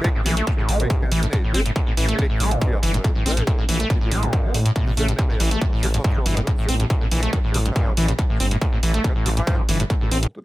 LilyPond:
<<
  \new Staff \with { instrumentName = "Acid bass" } { \clef bass \time 4/4 \key a \phrygian \tempo 4 = 140 a,16 a,16 e16 a16 a,16 a,16 a16 a,16 g,16 c'16 e16 a,16 a,16 a,16 c'16 a,16 | a,16 a,16 e16 a16 a,16 a,16 a16 a,16 g,16 c'16 e16 a,16 a,16 a,16 c'16 a,16 | a,16 a,16 e16 a16 a,16 a,16 a16 a,16 g,16 c'16 a,16 a,16 a,16 a,16 a16 a,16 | a,16 a,16 e16 a16 a,16 a,16 a16 g,16 g,16 c'16 e16 a,16 a,16 a,16 c'16 a,16 |
a,16 a,16 e16 a16 a,16 a,16 a16 g,16 g,16 c'16 e16 a,16 a,16 a,16 c'16 a,16 | a,16 a,16 e16 a16 a,16 a,16 a16 g,16 g,16 c'16 e16 a,16 a,16 a,16 c'16 a,16 | }
  \new Staff \with { instrumentName = "Detuned saw bass" } { \clef bass \time 4/4 \key a \phrygian r8 bes,,8 r8 a,,8 r8 a,,8 r8 g,,8 | r8 a,,8 r8 a,,8 r8 g,,8 r8 a,,8 | r8 bes,,8 r8 a,,8 r8 a,8 r8 a,,8 | r8 a,,8 r8 a,,8 r8 g,,8 r8 a,,8 |
r8 bes,,8 r8 a,,8 r8 a,,8 r8 g,,8 | r8 a,,8 r8 a,,8 r8 g,,8 r8 a,,8 | }
  \new DrumStaff \with { instrumentName = "Drums" } \drummode { \time 4/4 <hh bd>8 hho16 hh16 <hh bd>8 hho16 hh16 <hh bd>8 hho16 hh16 <hh bd>8 hho16 hh16 | <hh bd>8 hho16 hh16 <hh bd>8 hho16 hh16 <hh bd>8 hho16 hh16 <hh bd>8 hho16 hh16 | <hh bd>8 hho16 hh16 <hh bd>8 hho16 hh16 <hh bd>8 hho16 hh16 <hh bd>8 hho16 hh16 | <hh bd>8 hho16 hh16 <hh bd>8 hho16 hh16 <hh bd>8 hho16 hh16 <hh bd>8 hho16 hh16 |
<hh bd>8 hho16 hh16 <hh bd>8 hho16 hh16 <hh bd>8 hho16 hh16 <hh bd>8 hho16 hh16 | <hh bd>8 hho16 hh16 <hh bd>8 hho16 hh16 <hh bd>8 hho16 hh16 <hh bd>8 hho16 hh16 | }
>>